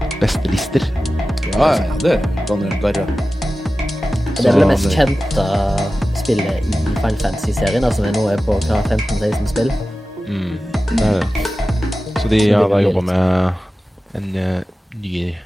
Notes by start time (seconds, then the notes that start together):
Already playing: F#3 D#4 F#4 C#5
0.01 D#1 D#3, percussion blips
0.11 closed hi-hat, percussion blips
0.25 D#1
0.35 A#2, kick, percussion blips
0.48 A#1, percussion blips
0.58 closed hi-hat, percussion blips
0.72 F3
0.82 kick
0.96 D#2, percussion blips
1.06 D#3, closed hi-hat
1.19 D#1, percussion blips
1.29 kick
1.43 closed hi-hat, percussion blips
1.53 D#1 D#3, closed hi-hat, percussion blips
1.77 kick, percussion blips
1.90 D#1 D#3
2.00 closed hi-hat
2.14 D#1, percussion blips
2.24 A#2, kick
2.37 A#1, percussion blips
2.47 closed hi-hat
2.61 F3
2.71 kick, percussion blips
2.95 D#3, closed hi-hat, percussion blips
3.08 C#2, percussion blips
3.18 F4, kick, tambourine, percussion blips
3.31 closed hi-hat, tambourine
3.42 D#1 D#3, closed hi-hat, tambourine, percussion blips
3.56 tambourine
3.65 kick, tambourine
3.79 D#1 D#3, percussion blips
3.89 closed hi-hat, tambourine
4.03 D#1, tambourine, percussion blips
4.13 A#2, kick, tambourine
4.26 A#1, tambourine, percussion blips
4.36 closed hi-hat, tambourine, percussion blips
4.50 F3, tambourine
4.60 kick, tambourine, percussion blips
4.74 D#2, tambourine
4.83 D#3, closed hi-hat, tambourine
4.97 D#1, tambourine, percussion blips
5.07 kick, tambourine, percussion blips
5.21 closed hi-hat, tambourine, percussion blips
5.31 D#1 D#3, closed hi-hat, tambourine
5.44 tambourine
5.54 kick, tambourine, percussion blips
5.68 D#1 D#3, tambourine
5.78 closed hi-hat, tambourine, percussion blips
5.92 D#1, tambourine
6.01 A#2, kick, tambourine
6.15 A#1, tambourine, percussion blips
6.25 closed hi-hat, tambourine
6.39 F3, tambourine, percussion blips
6.49 kick, tambourine
6.62 D#2, tambourine
6.72 D#3, closed hi-hat, tambourine, percussion blips
6.86 D#1, tambourine, percussion blips
6.96 kick, tambourine, percussion blips
7.09 closed hi-hat, tambourine
7.20 D#1 D#3, closed hi-hat, tambourine
7.33 tambourine, percussion blips
7.43 kick, tambourine
7.57 D#1 D#3, percussion blips
7.67 closed hi-hat, tambourine, percussion blips
7.81 D#1, tambourine
7.90 A#2, kick, tambourine, percussion blips
8.04 A#1, tambourine, percussion blips
8.14 closed hi-hat, tambourine, percussion blips
8.28 F3, tambourine
8.38 kick, tambourine
8.51 D#2, tambourine, percussion blips
8.61 D#3, closed hi-hat, tambourine
8.75 D#1, tambourine, percussion blips
8.85 kick, tambourine
8.98 closed hi-hat, tambourine, percussion blips
9.09 D#1 D#3, closed hi-hat, tambourine, percussion blips
9.22 tambourine
9.32 kick, tambourine, percussion blips
9.45 D#1 D#3, tambourine
9.56 closed hi-hat, tambourine, percussion blips
9.70 D#1, tambourine, percussion blips
9.80 A#2
10.17 F3
10.51 D#3
10.74 F#3 F#4, kick, tambourine, percussion blips
10.88 cross-stick, closed hi-hat, tambourine
10.98 D#1 D#3, closed hi-hat, tambourine, percussion blips
11.12 tambourine
11.21 kick, cross-stick, tambourine
11.35 D#1 D#4, percussion blips
11.45 cross-stick, closed hi-hat, tambourine
11.59 D#1, tambourine, percussion blips
11.69 A#2, kick, tambourine
11.82 A#1, tambourine, percussion blips
11.92 closed hi-hat, tambourine, percussion blips
12.06 D#3, tambourine
12.16 kick, cross-stick, tambourine, percussion blips
12.29 tambourine
12.39 A#3, closed hi-hat, tambourine